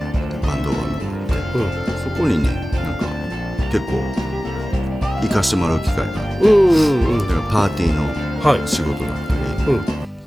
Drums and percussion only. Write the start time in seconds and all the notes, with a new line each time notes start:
0.00 closed hi-hat
0.13 kick, closed hi-hat, tambourine
0.42 kick, closed hi-hat, tambourine
0.72 snare, closed hi-hat, tambourine
1.00 closed hi-hat, tambourine
1.29 kick, crash, tambourine
1.58 closed hi-hat, tambourine
1.72 closed hi-hat
1.85 snare, closed hi-hat, tambourine
2.16 closed hi-hat
2.44 kick, closed hi-hat
2.72 kick, closed hi-hat, tambourine
3.00 snare, closed hi-hat, tambourine
3.30 snare, closed hi-hat, tambourine
3.58 kick, closed hi-hat, tambourine
3.87 closed hi-hat, tambourine
4.13 snare, closed hi-hat, tambourine
4.43 closed hi-hat, tambourine
4.60 closed hi-hat
4.73 kick, closed hi-hat
5.01 kick, closed hi-hat, tambourine
5.28 snare, closed hi-hat, tambourine
5.57 closed hi-hat, tambourine
5.85 kick, closed hi-hat, tambourine
6.14 closed hi-hat, tambourine
6.30 closed hi-hat
6.43 snare, closed hi-hat, tambourine
6.71 closed hi-hat, tambourine
7.01 kick, closed hi-hat
7.28 kick, closed hi-hat, tambourine
7.57 snare, closed hi-hat, tambourine
7.86 kick, snare, closed hi-hat, tambourine
8.14 closed hi-hat, tambourine
8.43 closed hi-hat, tambourine
8.72 snare, closed hi-hat, tambourine
9.00 closed hi-hat, tambourine
9.16 closed hi-hat
9.29 kick, closed hi-hat, tambourine
9.58 kick, closed hi-hat, tambourine
9.87 snare, closed hi-hat, tambourine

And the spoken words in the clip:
バンドバンドがあって、うん。そこにねなんか結構行かしてもらう機会があって、うんうんうんだからパーティーのはい。仕事だったり、うん。